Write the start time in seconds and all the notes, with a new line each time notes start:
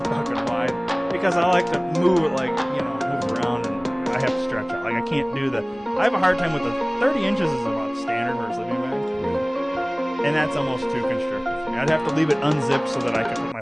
Already playing: A#2 C#3 F3 A#3
0.05 A#1 A#2 A#3 A#4, kick, closed hi-hat
0.26 C#3 C#4 C#5, closed hi-hat
0.37 clap
0.47 A#1 F3 C4 C5, kick, closed hi-hat
0.68 A#1 A#3 A#4, kick, closed hi-hat
0.89 A#2 C#4 C#5, clap, closed hi-hat
1.10 A#1 C#3, kick
1.32 C#2 A#2 F4 F5, cross-stick, closed hi-hat
1.42 A#1, kick
1.52 F3 A#3 A#4, closed hi-hat, open hi-hat
1.60 closed hi-hat
1.67 closed hi-hat
1.74 F1 F2 F3 F4, kick, closed hi-hat
1.95 C3 C4 C5, closed hi-hat
2.16 F3 G#3 G#4, closed hi-hat
2.37 C4, closed hi-hat
2.48 A#3 A#4
2.58 G#1 F2 C4 C5, clap, closed hi-hat
2.69 F1
2.79 F1 C3 C#4 C#5, kick
3.01 F2 F4 F5, cross-stick, closed hi-hat
3.11 C2
3.21 F3 C4 C5, closed hi-hat, open hi-hat
3.29 closed hi-hat
3.36 closed hi-hat
3.43 F1 F2 A#3 A#4, kick, closed hi-hat
3.64 C3 C#4 C#5, closed hi-hat
3.75 F2
3.85 F1 F3 C4 C5, kick, closed hi-hat
4.06 F1 A#3 C4 A#4, kick, closed hi-hat, open hi-hat
4.13 closed hi-hat
4.20 closed hi-hat
4.27 C4 C5, kick, snare
4.70 F4 F5
4.91 A#3 A#4
5.12 A#3 F4 G#4 A#4 C#5
5.33 C#4 C#5
5.54 G#3 G#4
5.86 A#3 A#4
5.96 C4 C5
6.17 C#4 C#5
6.39 F4 F5
6.60 C#4 C#5
6.81 A#3 A#4
7.02 C#4 C#5
7.23 C4 C5
7.44 A#3 A#4
7.65 C#4 C#5
8.08 F4 F5
8.29 A#3 A#4
8.50 F3 F4 A#4 C5
8.71 C4 C5
8.92 G#3 G#4
9.24 A#3 A#4
9.34 C4 C5
9.55 C#4 C#5
9.77 F4 F5
9.98 C4 C5
10.19 A#3 A#4
10.40 C#4 C#5
10.61 C4 C5
10.82 A#3 A#4
11.03 C4 C5
11.46 F4 F5
11.67 A#3 A#4
11.88 A#1 A#2 A#3 G#4 A#4 C#5, kick, closed hi-hat
12.09 C#3 C#4 C#5, closed hi-hat
12.30 G#1 F3 G#3 G#4, closed hi-hat
12.51 A#1 A#3, kick, closed hi-hat
12.62 A#3 A#4
12.72 A#2 C4 C5, clap, closed hi-hat
12.94 C#3 C#4 C#5, closed hi-hat
13.01 closed hi-hat
13.08 closed hi-hat
13.15 A#1 A#2 F4 F5, kick, closed hi-hat
13.25 cross-stick
13.35 F3 C#4 C#5, closed hi-hat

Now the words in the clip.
fucking wide, because I like to move it like you know move around and I have to stretch out. Like I can't do the. I have a hard time with the thirty inches is about standard for a sleeping bag, Right. and that's almost too constrictive for me. I'd have to leave it unzipped so that I could put my